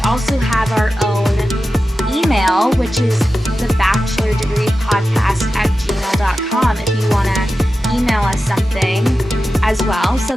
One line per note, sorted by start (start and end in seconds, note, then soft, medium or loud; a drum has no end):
0.00 0.25 E1 medium
0.00 0.13 A3 loud
0.00 snare soft
0.00 closed hi-hat medium
0.00 mid tom medium
0.00 ride medium
0.18 cabasa soft
0.28 0.37 G3 loud
0.28 finger snap loud
0.28 kick loud
0.28 snare loud
0.28 ride medium
0.28 cabasa medium
0.42 0.49 A3 loud
0.42 mid tom loud
0.42 cabasa soft
0.53 0.63 G1 loud
0.53 closed hi-hat medium
0.53 ride medium
0.66 snare soft
0.66 closed hi-hat soft
0.66 mid tom medium
0.66 cabasa soft
0.77 0.86 A3 loud
0.77 kick loud
0.77 ride medium
0.77 cabasa medium
0.90 0.98 A3 medium
0.90 cabasa soft
1.01 1.47 A2 medium
1.01 1.10 G4 medium
1.01 1.11 A4 loud
1.01 closed hi-hat medium
1.01 mid tom medium
1.01 ride medium
1.01 percussion blips medium
1.15 1.22 G4 medium
1.15 ride soft
1.15 cabasa soft
1.25 1.29 A4 medium
1.25 kick loud
1.25 snare loud
1.25 ride loud
1.25 cabasa medium
1.39 mid tom medium
1.39 ride soft
1.39 percussion blips medium
1.39 cabasa soft
1.50 1.61 G1 medium
1.50 1.56 A3 loud
1.50 closed hi-hat medium
1.50 ride medium
1.64 1.95 E1 medium
1.64 closed hi-hat soft
1.64 ride soft
1.64 cabasa soft
1.75 1.81 A4 medium
1.75 kick loud
1.75 ride medium
1.75 cabasa medium
1.88 cabasa soft
1.99 2.10 G1 loud
1.99 2.08 A3 loud
1.99 closed hi-hat loud
1.99 ride medium
1.99 percussion blips medium
2.12 ride soft
2.12 cabasa soft
2.23 2.33 G3 loud
2.23 finger snap loud
2.23 kick loud
2.23 snare loud
2.23 cabasa medium
2.37 2.44 A3 loud
2.37 cabasa soft
2.47 2.56 E4 medium
2.47 closed hi-hat loud
2.47 ride medium
2.61 2.68 E4 medium
2.61 closed hi-hat soft
2.61 cabasa soft
2.72 2.92 A1 loud
2.72 2.81 A3 loud
2.72 kick loud
2.72 ride medium
2.72 cabasa medium
2.86 2.93 A3 medium
2.86 snare soft
2.86 cabasa soft
2.97 3.42 A2 medium
2.97 3.06 A4 loud
2.97 closed hi-hat loud
2.97 ride medium
3.10 snare soft
3.10 cabasa soft
3.21 3.25 A4 medium
3.21 kick loud
3.21 snare loud
3.21 open hi-hat medium
3.21 cabasa medium
3.34 ride soft
3.34 percussion blips medium
3.34 cabasa soft
3.45 3.56 G1 medium
3.45 3.51 A3 loud
3.45 closed hi-hat medium
3.45 ride medium
3.59 4.15 E1 medium
3.59 closed hi-hat soft
3.59 cabasa soft
3.70 3.76 A4 medium
3.70 kick loud
3.70 ride medium
3.70 cabasa medium
3.83 cabasa soft
3.94 4.03 A3 loud
3.94 snare soft
3.94 closed hi-hat loud
3.94 mid tom medium
3.94 ride medium
4.07 cabasa soft
4.18 4.28 G3 loud
4.18 finger snap loud
4.18 kick loud
4.18 snare loud
4.18 ride medium
4.18 cabasa medium
4.32 4.39 A3 loud
4.32 mid tom medium
4.32 cabasa soft
4.43 4.54 G1 medium
4.43 closed hi-hat loud
4.43 ride medium
4.56 snare soft
4.56 closed hi-hat soft
4.56 mid tom medium
4.56 cabasa soft
4.66 4.77 A3 loud
4.66 kick loud
4.66 ride medium
4.66 cabasa medium
4.81 4.88 A3 medium
4.81 cabasa soft
4.91 5.37 A2 medium
4.91 5.01 A4 loud
4.91 closed hi-hat loud
4.91 mid tom medium
4.91 ride medium
4.91 percussion blips medium
5.05 ride soft
5.05 cabasa soft
5.16 5.20 A4 medium
5.16 kick loud
5.16 snare loud
5.16 ride loud
5.16 cabasa medium
5.30 mid tom medium
5.30 ride soft
5.30 percussion blips medium
5.30 cabasa soft
5.40 5.51 G1 medium
5.40 5.47 A3 loud
5.40 closed hi-hat medium
5.40 ride medium
5.54 5.86 E1 medium
5.54 closed hi-hat soft
5.54 ride soft
5.54 cabasa soft
5.65 5.71 A4 medium
5.65 kick loud
5.65 ride medium
5.65 cabasa medium
5.78 cabasa soft
5.89 6.00 G1 loud
5.89 5.95 G3 medium
5.89 snare medium
5.89 closed hi-hat loud
5.89 open hi-hat medium
5.89 percussion blips medium
5.96 snare medium
5.96 open hi-hat medium
6.02 snare medium
6.02 open hi-hat medium
6.02 cabasa soft
6.08 snare loud
6.08 open hi-hat medium
6.13 6.17 A3 medium
6.13 finger snap loud
6.13 kick loud
6.13 ride medium
6.13 cabasa medium
6.27 cabasa soft
6.37 6.44 E4 medium
6.37 closed hi-hat loud
6.37 ride medium
6.51 6.56 A3 medium
6.51 closed hi-hat soft
6.51 cabasa soft
6.62 6.82 A1 loud
6.62 6.72 A3 loud
6.62 kick loud
6.62 ride medium
6.62 cabasa medium
6.76 6.83 A3 medium
6.76 snare soft
6.76 cabasa soft
6.87 7.32 A2 medium
6.87 6.96 A4 loud
6.87 closed hi-hat medium
6.87 ride medium
7.00 snare soft
7.00 cabasa soft
7.11 7.15 A4 medium
7.11 kick loud
7.11 snare loud
7.11 open hi-hat medium
7.11 cabasa medium
7.25 ride soft
7.25 percussion blips medium
7.25 cabasa soft
7.35 7.46 G1 medium
7.35 7.42 A3 loud
7.35 closed hi-hat medium
7.35 ride medium
7.49 8.05 E1 medium
7.49 closed hi-hat soft
7.49 cabasa soft
7.60 7.66 A4 medium
7.60 kick loud
7.60 ride medium
7.60 cabasa medium
7.74 cabasa soft
7.83 7.94 A3 loud
7.83 snare soft
7.83 closed hi-hat loud
7.83 mid tom medium
7.83 ride medium
7.98 cabasa soft
8.08 8.18 G3 loud
8.08 finger snap loud
8.08 kick loud
8.08 snare loud
8.08 ride medium
8.08 cabasa medium
8.22 8.30 A3 loud
8.22 mid tom medium
8.22 cabasa soft
8.33 8.44 G1 loud
8.33 closed hi-hat medium
8.33 ride medium
8.46 snare soft
8.46 closed hi-hat soft
8.46 mid tom medium
8.46 cabasa soft
8.57 8.67 A3 loud
8.57 kick loud
8.57 ride medium
8.57 cabasa medium
8.71 8.78 A3 medium
8.71 cabasa soft
8.81 9.27 A2 medium
8.81 8.91 G4 medium
8.81 8.91 A4 loud
8.81 closed hi-hat medium
8.81 mid tom medium
8.81 ride medium
8.81 percussion blips soft
8.95 9.02 G4 medium
8.95 ride soft
8.95 cabasa soft
9.06 9.10 A4 medium
9.06 kick loud
9.06 snare loud
9.06 ride loud
9.06 cabasa medium
9.19 mid tom medium
9.19 ride soft
9.19 percussion blips medium
9.19 cabasa soft
9.30 9.41 G1 medium
9.30 9.37 A3 loud
9.30 closed hi-hat medium
9.30 ride medium
9.44 9.76 E1 medium
9.44 closed hi-hat soft
9.44 ride soft
9.44 cabasa soft
9.55 9.61 A4 medium
9.55 kick loud
9.55 ride medium
9.55 cabasa medium
9.69 cabasa soft
9.79 9.90 G1 loud
9.79 9.89 A3 loud
9.79 closed hi-hat medium
9.79 ride medium
9.79 percussion blips medium
9.92 ride soft
9.92 cabasa soft
10.04 10.13 G3 loud
10.04 finger snap loud
10.04 kick loud
10.04 snare loud
10.04 ride medium
10.04 cabasa medium
10.17 10.25 A3 loud
10.17 cabasa soft
10.28 closed hi-hat loud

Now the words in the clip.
also have our own email which is the bachelor degree podcast at gmail.com if you want to email us something as well. So